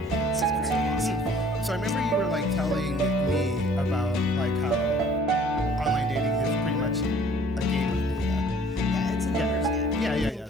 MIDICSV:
0, 0, Header, 1, 5, 480
1, 0, Start_track
1, 0, Tempo, 576923
1, 92, Time_signature, 4, 2, 24, 8
1, 8563, End_track
2, 0, Start_track
2, 0, Title_t, "Nylon-string guitar"
2, 0, Program_c, 0, 24
2, 95, Note_on_c, 0, 76, 95
2, 340, Note_off_c, 0, 76, 0
2, 349, Note_on_c, 0, 80, 95
2, 564, Note_off_c, 0, 80, 0
2, 583, Note_on_c, 0, 78, 86
2, 1024, Note_off_c, 0, 78, 0
2, 1050, Note_on_c, 0, 76, 86
2, 1760, Note_off_c, 0, 76, 0
2, 1763, Note_on_c, 0, 74, 88
2, 2251, Note_off_c, 0, 74, 0
2, 2254, Note_on_c, 0, 73, 82
2, 2476, Note_off_c, 0, 73, 0
2, 2494, Note_on_c, 0, 74, 82
2, 2721, Note_on_c, 0, 71, 72
2, 2740, Note_off_c, 0, 74, 0
2, 3652, Note_off_c, 0, 71, 0
2, 3916, Note_on_c, 0, 74, 89
2, 4155, Note_on_c, 0, 76, 90
2, 4171, Note_off_c, 0, 74, 0
2, 4391, Note_off_c, 0, 76, 0
2, 4395, Note_on_c, 0, 78, 96
2, 4866, Note_off_c, 0, 78, 0
2, 4876, Note_on_c, 0, 78, 84
2, 5119, Note_off_c, 0, 78, 0
2, 5122, Note_on_c, 0, 76, 91
2, 5616, Note_on_c, 0, 73, 77
2, 5621, Note_off_c, 0, 76, 0
2, 7500, Note_off_c, 0, 73, 0
2, 7775, Note_on_c, 0, 76, 88
2, 8020, Note_off_c, 0, 76, 0
2, 8025, Note_on_c, 0, 80, 99
2, 8563, Note_off_c, 0, 80, 0
2, 8563, End_track
3, 0, Start_track
3, 0, Title_t, "Tonewheel organ"
3, 0, Program_c, 1, 16
3, 7765, Note_on_c, 1, 52, 66
3, 7767, Note_on_c, 1, 57, 58
3, 7768, Note_on_c, 1, 62, 58
3, 7771, Note_on_c, 1, 69, 66
3, 8563, Note_off_c, 1, 52, 0
3, 8563, Note_off_c, 1, 57, 0
3, 8563, Note_off_c, 1, 62, 0
3, 8563, Note_off_c, 1, 69, 0
3, 8563, End_track
4, 0, Start_track
4, 0, Title_t, "Twelve-string acoustic guitar"
4, 0, Program_c, 2, 25
4, 0, Note_on_c, 2, 42, 82
4, 0, Note_on_c, 2, 54, 76
4, 0, Note_on_c, 2, 61, 85
4, 0, Note_on_c, 2, 68, 83
4, 81, Note_on_c, 2, 50, 71
4, 85, Note_off_c, 2, 54, 0
4, 88, Note_off_c, 2, 42, 0
4, 89, Note_on_c, 2, 52, 66
4, 93, Note_off_c, 2, 61, 0
4, 93, Note_on_c, 2, 57, 78
4, 97, Note_off_c, 2, 68, 0
4, 97, Note_on_c, 2, 62, 79
4, 106, Note_on_c, 2, 69, 81
4, 566, Note_off_c, 2, 50, 0
4, 570, Note_off_c, 2, 52, 0
4, 572, Note_off_c, 2, 57, 0
4, 578, Note_off_c, 2, 69, 0
4, 582, Note_on_c, 2, 50, 71
4, 584, Note_on_c, 2, 52, 79
4, 589, Note_on_c, 2, 57, 79
4, 590, Note_off_c, 2, 62, 0
4, 593, Note_on_c, 2, 62, 82
4, 597, Note_on_c, 2, 69, 76
4, 802, Note_off_c, 2, 69, 0
4, 812, Note_on_c, 2, 69, 51
4, 816, Note_off_c, 2, 50, 0
4, 818, Note_off_c, 2, 52, 0
4, 820, Note_off_c, 2, 57, 0
4, 822, Note_off_c, 2, 62, 0
4, 831, Note_on_c, 2, 62, 44
4, 842, Note_on_c, 2, 57, 41
4, 1048, Note_off_c, 2, 57, 0
4, 1051, Note_off_c, 2, 69, 0
4, 1052, Note_on_c, 2, 52, 54
4, 1058, Note_on_c, 2, 57, 54
4, 1061, Note_off_c, 2, 62, 0
4, 1071, Note_on_c, 2, 62, 57
4, 1077, Note_on_c, 2, 69, 58
4, 1276, Note_off_c, 2, 69, 0
4, 1286, Note_on_c, 2, 69, 51
4, 1291, Note_off_c, 2, 52, 0
4, 1293, Note_off_c, 2, 62, 0
4, 1294, Note_off_c, 2, 57, 0
4, 1303, Note_on_c, 2, 62, 45
4, 1317, Note_on_c, 2, 57, 39
4, 1529, Note_off_c, 2, 69, 0
4, 1532, Note_on_c, 2, 50, 71
4, 1533, Note_off_c, 2, 57, 0
4, 1537, Note_off_c, 2, 62, 0
4, 1540, Note_on_c, 2, 52, 74
4, 1543, Note_on_c, 2, 57, 81
4, 1547, Note_on_c, 2, 62, 76
4, 1556, Note_on_c, 2, 69, 83
4, 2004, Note_off_c, 2, 50, 0
4, 2007, Note_on_c, 2, 47, 64
4, 2010, Note_off_c, 2, 52, 0
4, 2013, Note_off_c, 2, 57, 0
4, 2014, Note_on_c, 2, 54, 70
4, 2016, Note_on_c, 2, 59, 70
4, 2018, Note_off_c, 2, 62, 0
4, 2021, Note_on_c, 2, 62, 73
4, 2023, Note_off_c, 2, 69, 0
4, 2027, Note_on_c, 2, 66, 69
4, 2476, Note_off_c, 2, 47, 0
4, 2477, Note_off_c, 2, 54, 0
4, 2484, Note_off_c, 2, 59, 0
4, 2486, Note_on_c, 2, 47, 75
4, 2487, Note_on_c, 2, 54, 78
4, 2494, Note_on_c, 2, 59, 83
4, 2495, Note_off_c, 2, 62, 0
4, 2495, Note_off_c, 2, 66, 0
4, 2499, Note_on_c, 2, 62, 75
4, 2505, Note_on_c, 2, 66, 85
4, 2713, Note_off_c, 2, 66, 0
4, 2723, Note_on_c, 2, 66, 49
4, 2728, Note_off_c, 2, 47, 0
4, 2728, Note_off_c, 2, 62, 0
4, 2729, Note_off_c, 2, 54, 0
4, 2732, Note_off_c, 2, 59, 0
4, 2738, Note_on_c, 2, 62, 43
4, 2756, Note_on_c, 2, 59, 41
4, 2966, Note_on_c, 2, 54, 53
4, 2967, Note_off_c, 2, 66, 0
4, 2971, Note_off_c, 2, 59, 0
4, 2974, Note_off_c, 2, 62, 0
4, 2981, Note_on_c, 2, 59, 59
4, 2990, Note_on_c, 2, 62, 61
4, 2999, Note_on_c, 2, 66, 57
4, 3197, Note_off_c, 2, 66, 0
4, 3207, Note_on_c, 2, 66, 50
4, 3208, Note_off_c, 2, 54, 0
4, 3212, Note_off_c, 2, 62, 0
4, 3216, Note_off_c, 2, 59, 0
4, 3222, Note_on_c, 2, 62, 45
4, 3234, Note_on_c, 2, 59, 42
4, 3442, Note_off_c, 2, 59, 0
4, 3446, Note_on_c, 2, 47, 85
4, 3449, Note_off_c, 2, 66, 0
4, 3450, Note_off_c, 2, 62, 0
4, 3451, Note_on_c, 2, 54, 83
4, 3452, Note_on_c, 2, 59, 85
4, 3460, Note_on_c, 2, 62, 90
4, 3464, Note_on_c, 2, 66, 88
4, 3920, Note_off_c, 2, 47, 0
4, 3924, Note_on_c, 2, 50, 68
4, 3927, Note_off_c, 2, 54, 0
4, 3930, Note_on_c, 2, 52, 72
4, 3931, Note_off_c, 2, 59, 0
4, 3931, Note_off_c, 2, 62, 0
4, 3935, Note_on_c, 2, 57, 80
4, 3937, Note_off_c, 2, 66, 0
4, 3941, Note_on_c, 2, 62, 78
4, 3943, Note_on_c, 2, 69, 81
4, 4386, Note_off_c, 2, 50, 0
4, 4395, Note_off_c, 2, 52, 0
4, 4396, Note_on_c, 2, 50, 82
4, 4400, Note_off_c, 2, 62, 0
4, 4405, Note_on_c, 2, 52, 80
4, 4407, Note_off_c, 2, 57, 0
4, 4410, Note_on_c, 2, 57, 87
4, 4410, Note_on_c, 2, 62, 83
4, 4417, Note_off_c, 2, 69, 0
4, 4420, Note_on_c, 2, 69, 89
4, 4635, Note_off_c, 2, 69, 0
4, 4643, Note_off_c, 2, 50, 0
4, 4645, Note_on_c, 2, 69, 56
4, 4648, Note_off_c, 2, 52, 0
4, 4650, Note_off_c, 2, 57, 0
4, 4651, Note_off_c, 2, 62, 0
4, 4662, Note_on_c, 2, 62, 46
4, 4668, Note_on_c, 2, 57, 42
4, 4873, Note_off_c, 2, 57, 0
4, 4875, Note_on_c, 2, 52, 53
4, 4882, Note_off_c, 2, 62, 0
4, 4883, Note_on_c, 2, 57, 55
4, 4888, Note_off_c, 2, 69, 0
4, 4892, Note_on_c, 2, 62, 64
4, 4904, Note_on_c, 2, 69, 66
4, 5113, Note_off_c, 2, 69, 0
4, 5123, Note_off_c, 2, 52, 0
4, 5123, Note_on_c, 2, 69, 50
4, 5127, Note_off_c, 2, 57, 0
4, 5131, Note_off_c, 2, 62, 0
4, 5140, Note_on_c, 2, 62, 48
4, 5155, Note_on_c, 2, 57, 44
4, 5361, Note_on_c, 2, 50, 76
4, 5364, Note_off_c, 2, 57, 0
4, 5367, Note_off_c, 2, 69, 0
4, 5368, Note_on_c, 2, 52, 81
4, 5372, Note_off_c, 2, 62, 0
4, 5374, Note_on_c, 2, 57, 84
4, 5378, Note_on_c, 2, 69, 91
4, 5382, Note_on_c, 2, 62, 83
4, 5841, Note_off_c, 2, 50, 0
4, 5842, Note_off_c, 2, 52, 0
4, 5844, Note_on_c, 2, 49, 73
4, 5846, Note_on_c, 2, 54, 70
4, 5853, Note_off_c, 2, 57, 0
4, 5856, Note_off_c, 2, 62, 0
4, 5856, Note_on_c, 2, 57, 66
4, 5859, Note_off_c, 2, 69, 0
4, 5860, Note_on_c, 2, 61, 82
4, 5862, Note_on_c, 2, 69, 69
4, 6320, Note_off_c, 2, 49, 0
4, 6322, Note_off_c, 2, 54, 0
4, 6328, Note_off_c, 2, 57, 0
4, 6329, Note_off_c, 2, 61, 0
4, 6330, Note_on_c, 2, 49, 84
4, 6332, Note_on_c, 2, 54, 79
4, 6332, Note_on_c, 2, 57, 84
4, 6339, Note_on_c, 2, 61, 98
4, 6341, Note_off_c, 2, 69, 0
4, 6344, Note_on_c, 2, 69, 96
4, 6570, Note_off_c, 2, 49, 0
4, 6570, Note_off_c, 2, 69, 0
4, 6571, Note_off_c, 2, 57, 0
4, 6572, Note_off_c, 2, 54, 0
4, 6575, Note_off_c, 2, 61, 0
4, 6580, Note_on_c, 2, 69, 63
4, 6598, Note_on_c, 2, 61, 50
4, 6611, Note_on_c, 2, 57, 44
4, 6816, Note_off_c, 2, 69, 0
4, 6821, Note_off_c, 2, 57, 0
4, 6821, Note_on_c, 2, 54, 59
4, 6824, Note_off_c, 2, 61, 0
4, 6831, Note_on_c, 2, 57, 63
4, 6838, Note_on_c, 2, 61, 70
4, 6847, Note_on_c, 2, 69, 72
4, 7048, Note_off_c, 2, 69, 0
4, 7056, Note_off_c, 2, 54, 0
4, 7058, Note_on_c, 2, 69, 59
4, 7061, Note_off_c, 2, 57, 0
4, 7064, Note_off_c, 2, 61, 0
4, 7073, Note_on_c, 2, 61, 50
4, 7083, Note_on_c, 2, 57, 44
4, 7294, Note_on_c, 2, 49, 87
4, 7295, Note_off_c, 2, 69, 0
4, 7296, Note_off_c, 2, 57, 0
4, 7300, Note_off_c, 2, 61, 0
4, 7301, Note_on_c, 2, 54, 85
4, 7306, Note_on_c, 2, 57, 90
4, 7310, Note_on_c, 2, 61, 89
4, 7314, Note_on_c, 2, 69, 90
4, 7773, Note_off_c, 2, 49, 0
4, 7775, Note_off_c, 2, 54, 0
4, 7776, Note_off_c, 2, 57, 0
4, 7776, Note_on_c, 2, 50, 75
4, 7778, Note_on_c, 2, 52, 76
4, 7781, Note_off_c, 2, 61, 0
4, 7783, Note_off_c, 2, 69, 0
4, 7786, Note_on_c, 2, 57, 69
4, 7787, Note_on_c, 2, 62, 74
4, 7793, Note_on_c, 2, 69, 75
4, 8239, Note_off_c, 2, 50, 0
4, 8245, Note_off_c, 2, 52, 0
4, 8249, Note_on_c, 2, 50, 72
4, 8251, Note_off_c, 2, 57, 0
4, 8255, Note_on_c, 2, 52, 76
4, 8256, Note_off_c, 2, 69, 0
4, 8261, Note_on_c, 2, 57, 78
4, 8262, Note_off_c, 2, 62, 0
4, 8266, Note_on_c, 2, 62, 79
4, 8266, Note_on_c, 2, 69, 90
4, 8483, Note_off_c, 2, 69, 0
4, 8490, Note_off_c, 2, 50, 0
4, 8493, Note_off_c, 2, 52, 0
4, 8493, Note_on_c, 2, 69, 52
4, 8496, Note_off_c, 2, 57, 0
4, 8497, Note_off_c, 2, 62, 0
4, 8507, Note_on_c, 2, 62, 43
4, 8520, Note_on_c, 2, 57, 42
4, 8563, Note_off_c, 2, 57, 0
4, 8563, Note_off_c, 2, 62, 0
4, 8563, Note_off_c, 2, 69, 0
4, 8563, End_track
5, 0, Start_track
5, 0, Title_t, "Upright bass"
5, 0, Program_c, 3, 32
5, 81, Note_on_c, 3, 38, 85
5, 773, Note_off_c, 3, 38, 0
5, 807, Note_on_c, 3, 33, 90
5, 1037, Note_off_c, 3, 33, 0
5, 1044, Note_on_c, 3, 33, 90
5, 1998, Note_off_c, 3, 33, 0
5, 1998, Note_on_c, 3, 35, 88
5, 2691, Note_off_c, 3, 35, 0
5, 2730, Note_on_c, 3, 42, 85
5, 2958, Note_off_c, 3, 42, 0
5, 2968, Note_on_c, 3, 42, 88
5, 3916, Note_off_c, 3, 42, 0
5, 3916, Note_on_c, 3, 38, 88
5, 4610, Note_off_c, 3, 38, 0
5, 4638, Note_on_c, 3, 33, 92
5, 4869, Note_off_c, 3, 33, 0
5, 4874, Note_on_c, 3, 33, 95
5, 5836, Note_off_c, 3, 33, 0
5, 5836, Note_on_c, 3, 37, 90
5, 6530, Note_off_c, 3, 37, 0
5, 6558, Note_on_c, 3, 37, 89
5, 6792, Note_off_c, 3, 37, 0
5, 6802, Note_on_c, 3, 37, 87
5, 7036, Note_off_c, 3, 37, 0
5, 7041, Note_on_c, 3, 33, 75
5, 7262, Note_off_c, 3, 33, 0
5, 7284, Note_on_c, 3, 35, 79
5, 7503, Note_off_c, 3, 35, 0
5, 7530, Note_on_c, 3, 37, 79
5, 7773, Note_off_c, 3, 37, 0
5, 7773, Note_on_c, 3, 38, 87
5, 8459, Note_off_c, 3, 38, 0
5, 8480, Note_on_c, 3, 33, 88
5, 8563, Note_off_c, 3, 33, 0
5, 8563, End_track
0, 0, End_of_file